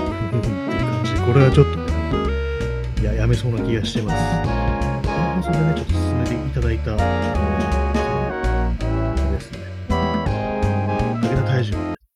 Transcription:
Already playing: tenor saxophone D#4
0.06 upright bass F#2, ride
0.12 tenor saxophone E4
0.32 tenor saxophone G#3
0.43 upright bass C#3, tenor saxophone C#4, hi-hat pedal, ride
0.66 grand piano A3 C4 D#4 F#4, tenor saxophone E4
0.78 upright bass B2, ride
0.83 tenor saxophone D#4
0.91 snare
1.04 tenor saxophone E4, snare
1.15 upright bass F#2, tenor saxophone F#4, hi-hat pedal, ride
1.39 grand piano G#3 C#4 F#4 A#4, tenor saxophone G4
1.52 upright bass E2, tenor saxophone G#4, ride
1.77 tenor saxophone B3
1.88 upright bass D#2, tenor saxophone E4, hi-hat pedal, ride
2.11 grand piano G#3 C#4 F#4 A#4, tenor saxophone G#4, kick
2.24 upright bass C#2, ride
2.28 tenor saxophone A#4
2.60 upright bass B1, hi-hat pedal, ride
2.84 ride
2.97 upright bass A#1, ride
3.33 upright bass G#1, hi-hat pedal, ride
3.57 grand piano G#3 C#4 F#4 A#4, ride
3.70 upright bass F#1
3.83 snare
3.94 muted upright bass stroke, snare
4.07 upright bass G#1, trombone section D3 F#3 A#3, trumpet section G#4 D5 F#5 A#5, hi-hat pedal, mid tom
4.20 mid tom
4.32 mid tom
4.44 upright bass A#1, trombone section C#3 F3 G#3, trumpet section F4 A#4 C#5 G#5, kick, crash
4.68 kick
4.80 upright bass C2, hi-hat pedal, ride
5.04 trombone section C#3 F3 G#3, muted upright bass stroke, kick, crash
5.08 trumpet section F4 A#4 C#5 G#5
5.17 upright bass C#2
5.44 trombone section G#3 C#4 F4, trumpet section C#4 G#4 A#4 F5
5.52 upright bass D#2, hi-hat pedal, ride
5.77 snare, ride
5.89 upright bass F2, trombone section G#3 B3 D#4, ride
5.94 trumpet section B3 F4 G#4 D#5
6.25 upright bass C#2, hi-hat pedal, ride
6.60 upright bass D2, ride
6.98 upright bass F2, trombone section D3 F3 A#3, trumpet section G#4 D5 F5 A#5, hi-hat pedal, ride
7.22 snare, ride
7.34 upright bass D#2, trombone section A#2 C#3 G#3, trumpet section F#4 C#5 D#5 G#5, ride
7.59 snare
7.70 upright bass C#2, hi-hat pedal, ride
7.94 trombone section A#2 C#3 G#3, trumpet section F#4 C#5 D#5 G#5, snare, ride
8.07 upright bass C2
8.30 trombone section A#3 C#4 F#4, trumpet section D#4 A#4 C#5 F#5, muted upright bass stroke
8.43 upright bass A#1, hi-hat pedal, ride
8.79 upright bass A1, trombone section G3 C#4 E4, trumpet section C#4 G4 B4 E5, ride
9.15 upright bass C#2, hi-hat pedal, ride
9.40 muted upright bass stroke, ride
9.53 upright bass F#2, ride
9.89 upright bass E2, trombone section E3 G3 B3, trumpet section G4 C#5 E5 B5, hi-hat pedal, high tom
10.02 high tom
10.14 high tom
10.26 upright bass G#2, trombone section C3 D#3 G#3, trumpet section D#4 C5 G5 G#5, kick, crash
10.49 muted upright bass stroke
10.62 upright bass G2, hi-hat pedal, ride
10.86 trombone section C3 D#3 G#3, trumpet section D#4 G4 C5 G#5
10.99 upright bass A#2, ride
11.15 trumpet section E5
11.23 trombone section G#3 C4 F4, trumpet section D#4 G#4 C5 F5, snare, ride
11.35 upright bass G#2, hi-hat pedal
11.59 ride
11.72 upright bass F2, trombone section A3 C4 D#4, trumpet section C4 F4 A4 D#5, ride

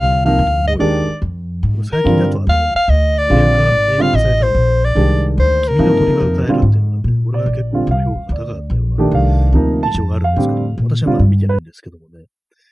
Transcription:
Already playing: upright bass C2, grand piano D3 G3 C4 F4, soprano saxophone F5
0.25 grand piano C3 F3 A#3 D#4, soprano saxophone F5
0.39 upright bass D2
0.68 soprano saxophone D#5
0.79 upright bass D#2, grand piano D#3 G#3 D4 G4, soprano saxophone D5
1.08 muted upright bass stroke
1.22 upright bass F2
1.63 upright bass G#2
1.91 soprano saxophone A#4, muted upright bass stroke
2.04 upright bass G2, grand piano D3 G3 C4 F4
2.47 upright bass D#2, soprano saxophone F5
2.75 soprano saxophone F5, muted upright bass stroke
2.88 upright bass D2, soprano saxophone D#5
3.18 soprano saxophone D5
3.30 upright bass A#1, grand piano D3 G3 C4 F4
3.71 upright bass G#1
3.98 grand piano D3 G3 C4 F4, soprano saxophone F5
4.13 upright bass A1, soprano saxophone D#5
4.43 soprano saxophone C5
4.55 upright bass A#1
4.85 soprano saxophone D5
4.95 upright bass C2, grand piano D#3 G#3 D4 G4
5.38 upright bass D2, soprano saxophone C5
5.68 soprano saxophone A#4
5.78 upright bass G2, grand piano C3 F3 A#3 D#4
6.07 muted upright bass stroke
6.21 upright bass F2
6.48 grand piano D3 G3 C4 F4, muted upright bass stroke
6.62 upright bass G#2
7.04 upright bass A#2
7.34 grand piano D5
7.46 upright bass A#1
7.73 grand piano D3 G3 C4 F4
7.87 upright bass C2
7.91 grand piano F5
8.15 muted upright bass stroke
8.29 upright bass D2, grand piano D5
8.70 upright bass A#1
8.98 grand piano D#3 A3 D4 G4
9.11 upright bass C2, grand piano F5
9.53 upright bass D2, grand piano C3 F3 A#3 D#4
9.83 grand piano A5
9.94 upright bass F2
10.24 grand piano F5
10.36 upright bass A2, grand piano D3 G3 C4 G4
10.78 upright bass A#2
11.06 grand piano D3 G3 C4 F4, muted upright bass stroke
11.19 upright bass G2
11.49 grand piano B4

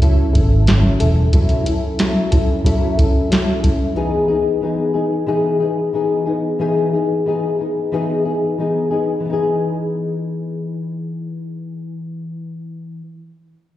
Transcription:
Already playing: fingered electric bass C#2
0.01 nylon-string guitar F#3 C#4 E4 A4, kick, closed hi-hat
0.33 fingered electric bass G#1, nylon-string guitar C#4 E4 A4, kick, closed hi-hat
0.67 nylon-string guitar F#3 C#4 E4 A4, snare, closed hi-hat
1.00 fingered electric bass E1, nylon-string guitar C#4 E4 A4, closed hi-hat
1.33 nylon-string guitar F#3 C#4 E4 A4, kick, closed hi-hat
1.49 closed hi-hat
1.66 nylon-string guitar C#4 E4 A4, closed hi-hat
1.99 nylon-string guitar F#3 C#4 E4 A4, snare, closed hi-hat
2.31 nylon-string guitar C#4 E4 A4, kick, closed hi-hat
2.64 nylon-string guitar F#3 C#4 E4 A4, kick, closed hi-hat
2.97 nylon-string guitar C#4 E4 A4, kick, closed hi-hat
3.30 nylon-string guitar F#3 C#4 E4 A4, snare, closed hi-hat
3.63 nylon-string guitar C#4 E4 A4, kick, closed hi-hat
3.95 nylon-string guitar E3 B3 D#4 G#4
4.28 nylon-string guitar B3 D#4 G#4
4.61 nylon-string guitar E3 B3 D#4 G#4
4.94 nylon-string guitar B3 D#4 G#4
5.27 nylon-string guitar E3 B3 D#4 G#4
5.60 nylon-string guitar B3 D#4 G#4
5.93 nylon-string guitar E3 B3 D#4 G#4
6.26 nylon-string guitar B3 D#4 G#4
6.59 nylon-string guitar E3 B3 D#4 G#4
6.93 nylon-string guitar B3 D#4 G#4
7.25 nylon-string guitar E3 B3 D#4 G#4
7.59 nylon-string guitar B3 D#4 G#4
7.92 nylon-string guitar E3 B3 D#4 G#4
8.25 nylon-string guitar B3 D#4 G#4
8.58 nylon-string guitar E3 B3 D#4 G#4
8.91 nylon-string guitar B3 D#4 G#4
9.20 nylon-string guitar E3
9.25 nylon-string guitar B3
9.30 nylon-string guitar D#4 G#4

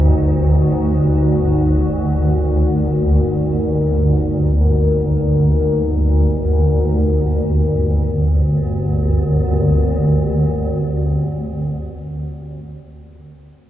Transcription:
Already playing: synth drone G1 D2, ambient pad D#4 F#4 C5, singing bowl A#4
0.24 ambient pad A#4
7.45 synth drone G1 D2, ambient pad C4
7.60 ambient pad G4
7.77 ambient pad A#4

